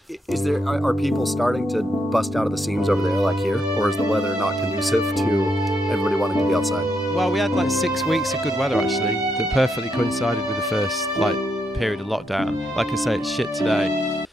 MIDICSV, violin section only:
0, 0, Header, 1, 2, 480
1, 0, Start_track
1, 0, Key_signature, 1, "major"
1, 0, Tempo, 823045
1, 169, Time_signature, 6, 3, 24, 8
1, 2088, Tempo, 790514
1, 4968, Tempo, 811908
1, 8472, End_track
2, 0, Start_track
2, 0, Title_t, "Violin section"
2, 0, Program_c, 0, 48
2, 1615, Note_on_c, 0, 71, 58
2, 2063, Note_off_c, 0, 71, 0
2, 2089, Note_on_c, 0, 74, 58
2, 2326, Note_on_c, 0, 76, 56
2, 2332, Note_off_c, 0, 74, 0
2, 2808, Note_off_c, 0, 76, 0
2, 2815, Note_on_c, 0, 74, 57
2, 3051, Note_off_c, 0, 74, 0
2, 3052, Note_on_c, 0, 69, 61
2, 3755, Note_off_c, 0, 69, 0
2, 3766, Note_on_c, 0, 71, 66
2, 4481, Note_off_c, 0, 71, 0
2, 4486, Note_on_c, 0, 72, 70
2, 4962, Note_on_c, 0, 76, 66
2, 4967, Note_off_c, 0, 72, 0
2, 5202, Note_off_c, 0, 76, 0
2, 5205, Note_on_c, 0, 78, 65
2, 5672, Note_off_c, 0, 78, 0
2, 5681, Note_on_c, 0, 76, 59
2, 5918, Note_on_c, 0, 74, 59
2, 5919, Note_off_c, 0, 76, 0
2, 7128, Note_off_c, 0, 74, 0
2, 7370, Note_on_c, 0, 72, 55
2, 7831, Note_off_c, 0, 72, 0
2, 7854, Note_on_c, 0, 74, 48
2, 8088, Note_on_c, 0, 76, 57
2, 8092, Note_off_c, 0, 74, 0
2, 8472, Note_off_c, 0, 76, 0
2, 8472, End_track
0, 0, End_of_file